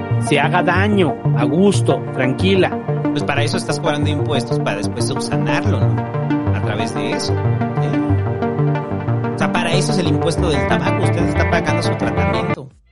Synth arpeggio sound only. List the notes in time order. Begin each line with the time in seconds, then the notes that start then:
0.11 A#2
0.27 A#3
0.44 D3
0.60 D4
0.76 G2
0.93 A#2
1.09 A#3
1.25 D3
1.41 D4
1.58 G2
1.74 A#2
1.90 A#3
2.07 D3
2.23 D4
2.39 G2
2.56 A#2
2.72 A#3
2.88 D3
3.05 D4
3.21 G2
3.37 A#2
3.54 A#3
3.70 D3
3.86 D4
4.02 G2
4.19 A#2
4.35 A#3
4.51 D3
4.67 D4
4.84 G2
5.00 A#2
5.16 A#3
5.33 D3
5.49 D4
5.65 G2
5.81 A#2
5.98 A#3
6.14 D3
6.30 D4
6.47 G2
6.63 A#2
6.79 A#3
6.96 D3
7.12 D4
7.28 G2
7.45 A#2
7.61 A#3
7.77 D3
7.93 D4
8.09 G2
8.26 A#2
8.42 A#3
8.59 D3
8.75 D4
8.91 G2
9.08 A#2
9.24 A#3
9.41 G3
9.57 A#3
9.73 D3
9.89 D3
10.06 G2
10.22 D3
10.38 D2
10.54 F2
10.71 F3
10.87 A2
11.03 A2
11.20 D2
11.36 F2
11.52 F3
11.69 A2
11.85 A2
12.01 D2
12.18 F2
12.34 F3
12.50 A2